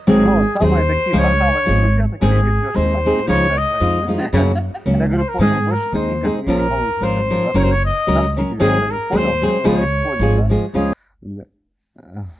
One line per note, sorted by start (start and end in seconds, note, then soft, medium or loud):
0.07 0.42 G#1 loud
0.07 0.25 G#2 medium
0.07 0.25 D#3 medium
0.07 0.25 F#3 medium
0.07 0.25 G#3 medium
0.07 0.25 C4 medium
0.07 0.26 G#4 medium
0.07 0.58 G#4 medium
0.60 0.96 D#2 loud
0.60 0.78 F#3 soft
0.60 0.78 G#3 medium
0.60 0.78 C4 medium
0.60 0.78 G#4 medium
0.65 1.20 C5 medium
1.13 1.49 C#2 medium
1.13 1.31 C#3 medium
1.13 1.31 F3 medium
1.13 1.31 G#3 medium
1.13 1.31 F4 medium
1.13 1.31 G#4 medium
1.18 1.99 C#5 medium
1.66 2.03 G#1 medium
1.66 1.84 F3 soft
1.66 1.84 G#3 soft
1.66 1.85 F4 medium
1.66 1.85 G#4 soft
2.21 2.57 G#1 medium
2.21 2.39 G#2 medium
2.21 2.40 D#3 medium
2.21 2.39 G#3 medium
2.21 2.40 C4 medium
2.21 2.40 D#4 medium
2.21 2.77 G#4 medium
2.21 2.40 G#4 medium
2.74 3.11 D#2 medium
2.74 2.92 G#3 soft
2.74 2.93 C4 soft
2.74 2.93 D#4 soft
2.74 2.94 G#4 soft
2.74 3.29 C5 medium
3.05 3.19 G#3 soft
3.05 3.20 C4 medium
3.05 3.20 D#4 medium
3.05 3.20 G#4 medium
3.27 3.63 C#2 medium
3.27 3.45 C#3 medium
3.27 3.45 F3 medium
3.27 3.46 G#3 medium
3.27 3.46 D#4 medium
3.27 3.46 F4 medium
3.27 3.59 C#5 medium
3.58 4.10 D#5 medium
3.80 4.15 F2 medium
3.80 3.98 F3 soft
3.80 3.98 G#3 medium
3.80 3.99 D#4 soft
3.80 3.99 F4 medium
4.07 4.23 F3 soft
4.07 4.23 G#3 medium
4.07 4.24 D#4 soft
4.07 4.24 F4 medium
4.33 4.67 F#2 medium
4.33 4.51 F#2 medium
4.33 4.51 C#3 medium
4.33 4.51 F#3 medium
4.33 4.51 A#3 medium
4.33 4.51 C#4 medium
4.33 4.51 F#4 medium
4.86 5.20 C#2 medium
4.86 5.04 F#3 medium
4.86 5.04 A#3 medium
4.86 5.04 C#4 medium
4.86 5.05 F#4 medium
5.18 5.30 C5 medium
5.29 5.40 A#4 medium
5.38 5.74 G#2 medium
5.38 5.57 G#2 medium
5.38 5.57 D#3 medium
5.38 5.58 G#3 medium
5.38 5.57 C4 medium
5.38 5.58 D#4 medium
5.38 5.73 G#4 medium
5.38 5.58 G#4 medium
5.72 5.95 A#4 medium
5.92 6.28 D#2 medium
5.92 6.11 G#3 soft
5.92 6.11 C4 soft
5.92 6.12 D#4 soft
5.92 6.12 G#4 soft
5.92 6.34 C5 medium
6.23 6.38 G#3 soft
6.23 6.39 C4 soft
6.23 6.39 D#4 soft
6.23 6.39 G#4 soft
6.46 6.82 A#1 medium
6.46 6.66 A#2 medium
6.46 6.65 F3 medium
6.46 6.66 C#4 medium
6.46 6.66 F4 medium
6.46 6.66 A#4 medium
6.46 7.05 A#4 medium
7.01 7.36 G#1 medium
7.01 7.19 F3 soft
7.01 7.19 C#4 soft
7.01 7.20 F4 soft
7.01 7.20 A#4 medium
7.01 7.60 C5 medium
7.30 7.45 F3 soft
7.30 7.45 C#4 soft
7.30 7.46 F4 medium
7.30 7.46 A#4 medium
7.54 7.89 F#1 loud
7.54 7.72 F#3 medium
7.54 7.73 C#4 medium
7.54 7.73 F#4 medium
7.54 7.73 A#4 medium
7.58 7.65 C#5 medium
7.63 7.73 C5 medium
7.71 7.85 C#5 loud
7.86 8.34 D#5 medium
8.07 8.41 C#2 medium
8.07 8.24 F#3 medium
8.07 8.25 C#4 soft
8.07 8.25 F#4 medium
8.07 8.25 A#4 medium
8.36 8.51 F#3 soft
8.36 8.51 C#4 soft
8.36 8.51 F#4 medium
8.36 8.52 A#4 medium
8.59 8.94 G#1 medium
8.59 8.77 G#2 medium
8.59 8.77 D#3 medium
8.59 8.77 F#3 medium
8.59 8.77 G#3 medium
8.59 8.77 C4 medium
8.59 8.93 G#4 medium
8.59 8.78 G#4 medium
8.91 9.18 A#4 medium
9.12 9.47 D#2 loud
9.12 9.29 F#3 medium
9.12 9.29 G#3 soft
9.12 9.30 C4 soft
9.12 9.30 G#4 medium
9.16 9.43 C5 medium
9.42 9.56 F#3 soft
9.42 9.56 G#3 medium
9.42 9.57 C4 soft
9.42 9.57 G#4 medium
9.46 9.66 C5 medium
9.64 10.00 C#2 medium
9.64 9.82 C#3 medium
9.64 9.82 F3 medium
9.64 9.82 G#3 medium
9.64 9.83 F4 medium
9.64 9.83 G#4 medium
9.64 10.46 C#5 medium
10.19 10.55 G#1 loud
10.19 10.38 F3 soft
10.19 10.38 G#3 soft
10.19 10.38 F4 medium
10.19 10.39 G#4 medium
10.49 10.64 F3 soft
10.49 10.64 G#3 medium
10.49 10.65 F4 medium
10.49 10.65 G#4 medium
10.73 10.93 C#2 medium
10.73 10.92 C#3 soft
10.73 10.92 F3 medium
10.73 10.93 G#3 medium
10.73 10.93 C#4 medium
10.73 10.93 F4 medium
10.73 10.93 G#4 medium